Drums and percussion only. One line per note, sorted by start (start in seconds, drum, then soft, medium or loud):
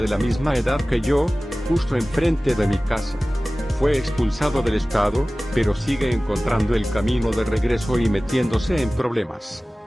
0.07 open hi-hat medium
0.07 shaker medium
0.20 cross-stick medium
0.20 closed hi-hat soft
0.20 muted conga soft
0.20 low conga medium
0.20 shaker medium
0.31 kick loud
0.31 closed hi-hat medium
0.31 shaker soft
0.45 closed hi-hat soft
0.45 high conga medium
0.55 open hi-hat loud
0.55 muted conga soft
0.55 shaker loud
0.68 closed hi-hat soft
0.68 low conga loud
0.68 shaker medium
0.79 kick loud
0.79 cross-stick loud
0.79 closed hi-hat medium
0.79 high conga loud
0.79 shaker soft
0.93 closed hi-hat soft
0.93 muted conga medium
0.93 low conga medium
1.03 open hi-hat medium
1.03 shaker loud
1.17 shaker medium
1.28 kick loud
1.28 closed hi-hat medium
1.28 muted conga medium
1.28 shaker soft
1.41 closed hi-hat soft
1.52 cross-stick medium
1.52 open hi-hat medium
1.52 shaker medium
1.65 closed hi-hat soft
1.65 muted conga soft
1.65 high conga medium
1.65 shaker medium
1.76 kick loud
1.76 closed hi-hat medium
1.76 shaker soft
1.90 closed hi-hat soft
1.90 mid tom medium
2.00 open hi-hat medium
2.00 shaker medium
2.13 cross-stick medium
2.13 closed hi-hat soft
2.13 muted conga medium
2.13 low conga medium
2.13 shaker medium
2.24 kick loud
2.24 closed hi-hat medium
2.24 shaker soft
2.48 open hi-hat medium
2.48 muted conga soft
2.48 high conga medium
2.48 low conga loud
2.48 shaker loud
2.62 closed hi-hat soft
2.62 mid tom medium
2.62 shaker soft
2.73 kick loud
2.73 cross-stick medium
2.73 closed hi-hat medium
2.73 shaker soft
2.86 closed hi-hat soft
2.86 muted conga medium
2.86 high conga medium
2.97 open hi-hat medium
2.97 shaker loud
3.10 shaker soft
3.21 kick loud
3.21 closed hi-hat medium
3.21 muted conga medium
3.21 shaker soft
3.35 closed hi-hat soft
3.45 cross-stick medium
3.45 open hi-hat medium
3.45 shaker medium
3.58 closed hi-hat soft
3.58 muted conga soft
3.58 high conga medium
3.58 shaker soft
3.70 kick loud
3.70 closed hi-hat medium
3.70 shaker soft
3.83 closed hi-hat soft
3.83 mid tom medium
3.94 open hi-hat medium
3.94 shaker medium
4.07 cross-stick medium
4.07 closed hi-hat soft
4.07 muted conga medium
4.07 shaker soft
4.18 kick loud
4.18 closed hi-hat medium
4.18 shaker soft
4.32 high conga medium
4.42 open hi-hat medium
4.42 muted conga soft
4.42 shaker medium
4.56 closed hi-hat soft
4.56 low conga loud
4.56 shaker medium
4.66 kick loud
4.66 cross-stick medium
4.66 closed hi-hat medium
4.66 high conga loud
4.66 shaker soft
4.80 closed hi-hat soft
4.80 muted conga soft
4.80 low conga medium
4.90 open hi-hat medium
4.90 shaker medium
5.05 shaker medium
5.15 kick loud
5.15 closed hi-hat medium
5.15 muted conga medium
5.15 shaker soft
5.28 closed hi-hat soft
5.39 cross-stick medium
5.39 open hi-hat medium
5.39 shaker loud
5.52 closed hi-hat soft
5.52 muted conga soft
5.52 high conga medium
5.52 shaker medium
5.63 kick loud
5.63 closed hi-hat medium
5.63 shaker soft
5.77 closed hi-hat soft
5.77 mid tom medium
5.88 open hi-hat medium
5.88 shaker loud
6.01 cross-stick medium
6.01 closed hi-hat soft
6.01 muted conga medium
6.01 low conga medium
6.01 shaker soft
6.12 kick loud
6.12 closed hi-hat medium
6.12 shaker soft
6.35 open hi-hat loud
6.35 muted conga soft
6.35 high conga medium
6.35 low conga loud
6.35 shaker medium
6.49 closed hi-hat soft
6.49 mid tom medium
6.49 shaker medium
6.60 kick loud
6.60 cross-stick medium
6.60 closed hi-hat medium
6.60 shaker soft
6.74 closed hi-hat soft
6.74 muted conga medium
6.74 high conga medium
6.84 open hi-hat medium
6.84 shaker loud
6.98 shaker soft
7.08 kick loud
7.08 closed hi-hat medium
7.08 muted conga medium
7.08 shaker soft
7.22 closed hi-hat soft
7.33 cross-stick medium
7.33 open hi-hat medium
7.33 shaker medium
7.46 closed hi-hat soft
7.46 muted conga soft
7.46 high conga medium
7.46 shaker medium
7.56 kick loud
7.56 closed hi-hat medium
7.56 shaker soft
7.70 closed hi-hat soft
7.70 mid tom medium
7.81 open hi-hat medium
7.81 shaker loud
7.94 cross-stick medium
7.94 closed hi-hat soft
7.94 muted conga medium
7.94 low conga medium
7.94 shaker medium
8.05 kick loud
8.05 closed hi-hat medium
8.05 shaker soft
8.19 high conga medium
8.29 open hi-hat loud
8.29 muted conga soft
8.29 shaker medium
8.42 closed hi-hat soft
8.42 high conga medium
8.42 low conga loud
8.42 shaker medium
8.53 kick loud
8.53 cross-stick medium
8.53 closed hi-hat medium
8.53 high tom medium
8.53 high conga loud
8.53 shaker soft
8.67 closed hi-hat soft
8.67 high tom medium
8.67 muted conga medium
8.67 low conga loud
8.78 open hi-hat medium
8.78 mid tom medium
8.78 high conga medium
8.78 shaker medium
8.91 closed hi-hat soft
8.91 mid tom medium
8.91 shaker medium